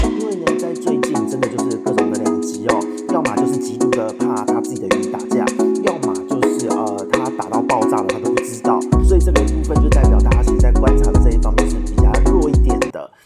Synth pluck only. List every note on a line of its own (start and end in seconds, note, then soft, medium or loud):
0.03 0.43 A3 medium
0.03 0.43 B3 medium
0.03 0.44 D#4 medium
0.03 0.44 F#4 loud
0.47 0.84 A3 medium
0.47 0.84 B3 medium
0.47 0.84 D#4 medium
0.47 0.84 F#4 medium
0.87 1.13 A3 medium
0.87 1.13 B3 medium
0.87 1.13 D#4 medium
0.87 1.13 F#4 medium
1.14 1.55 A3 medium
1.14 1.55 C#4 medium
1.14 1.55 E4 medium
1.14 1.55 F#4 loud
1.58 1.72 A3 medium
1.58 1.72 C#4 medium
1.58 1.73 E4 medium
1.58 1.73 F#4 medium
1.86 2.00 A3 medium
1.86 2.00 C#4 medium
1.86 1.97 E4 medium
1.86 2.00 F#4 medium
1.97 2.24 B3 loud
1.97 2.24 D#4 medium
1.97 2.24 E4 medium
1.97 2.24 G#4 loud
2.25 2.66 B3 medium
2.25 2.66 D#4 medium
2.25 2.66 E4 medium
2.25 2.66 G#4 loud
2.69 3.06 B3 medium
2.69 3.06 D#4 medium
2.69 3.06 E4 medium
2.69 3.06 G#4 medium
3.09 3.35 B3 medium
3.09 3.35 C#4 medium
3.09 3.35 E4 medium
3.09 3.35 F#4 medium
3.37 3.77 B3 medium
3.37 3.77 C#4 medium
3.37 3.77 E4 medium
3.37 3.77 F#4 loud
3.80 3.95 B3 medium
3.80 3.95 C#4 medium
3.80 3.95 E4 medium
3.80 3.95 F#4 medium
4.20 4.38 B3 medium
4.20 4.38 C#4 medium
4.20 4.38 E4 medium
4.20 4.38 F#4 medium
4.48 4.88 A3 medium
4.48 4.88 B3 medium
4.48 4.88 D#4 medium
4.48 4.88 F#4 loud
4.92 5.28 A3 medium
4.92 5.28 B3 medium
4.92 5.29 D#4 medium
4.92 5.29 F#4 medium
5.31 5.57 A3 medium
5.31 5.57 B3 medium
5.31 5.57 D#4 medium
5.31 5.57 F#4 medium
5.59 5.99 A3 medium
5.59 5.99 C#4 medium
5.59 5.99 E4 medium
5.59 5.99 F#4 loud
6.03 6.17 A3 medium
6.03 6.17 C#4 medium
6.03 6.17 E4 medium
6.03 6.17 F#4 medium
6.30 6.45 A3 medium
6.30 6.45 C#4 medium
6.30 6.41 E4 medium
6.30 6.45 F#4 medium
6.42 6.68 B3 medium
6.42 6.68 D#4 medium
6.42 6.68 E4 medium
6.42 6.69 G#4 loud
6.70 7.10 B3 medium
6.70 7.10 D#4 medium
6.70 7.10 E4 medium
6.70 7.10 G#4 loud
7.14 7.51 B3 medium
7.14 7.51 D#4 medium
7.14 7.51 E4 medium
7.14 7.51 G#4 medium
7.53 7.79 B3 medium
7.53 7.79 C#4 medium
7.53 7.80 E4 medium
7.53 7.80 F#4 medium
7.81 8.21 B3 medium
7.81 8.21 C#4 medium
7.81 8.21 E4 medium
7.81 8.22 F#4 loud
8.25 8.39 B3 medium
8.25 8.39 C#4 medium
8.25 8.39 E4 medium
8.25 8.39 F#4 medium
8.64 8.82 B3 medium
8.64 8.82 C#4 medium
8.64 8.83 E4 medium
8.64 8.83 F#4 medium
8.92 9.32 A3 medium
8.92 9.32 B3 medium
8.92 9.32 D#4 medium
8.92 9.33 F#4 medium
9.36 9.73 A3 medium
9.36 9.73 B3 medium
9.36 9.73 D#4 medium
9.36 9.73 F#4 medium
9.75 10.01 A3 medium
9.75 10.02 B3 medium
9.75 10.02 D#4 medium
9.75 10.02 F#4 medium
10.03 10.43 A3 medium
10.03 10.43 C#4 medium
10.03 10.43 E4 medium
10.03 10.44 F#4 loud
10.47 10.61 A3 medium
10.47 10.61 C#4 medium
10.47 10.61 E4 medium
10.47 10.62 F#4 medium
10.75 10.89 A3 medium
10.75 10.89 C#4 medium
10.75 10.86 E4 medium
10.75 10.89 F#4 medium
10.86 11.13 B3 medium
10.86 11.13 D#4 medium
10.86 11.13 E4 medium
10.86 11.13 G#4 loud
11.14 11.54 B3 medium
11.14 11.55 D#4 medium
11.14 11.55 E4 medium
11.14 11.55 G#4 loud
11.58 11.95 B3 medium
11.58 11.95 D#4 medium
11.58 11.95 E4 medium
11.58 11.95 G#4 medium
11.98 12.24 B3 medium
11.98 12.24 C#4 medium
11.98 12.24 E4 medium
11.98 12.24 F#4 medium
12.25 12.66 B3 medium
12.25 12.66 C#4 medium
12.25 12.66 E4 medium
12.25 12.66 F#4 loud
12.69 12.84 B3 medium
12.69 12.84 C#4 medium
12.69 12.84 E4 medium
12.69 12.84 F#4 medium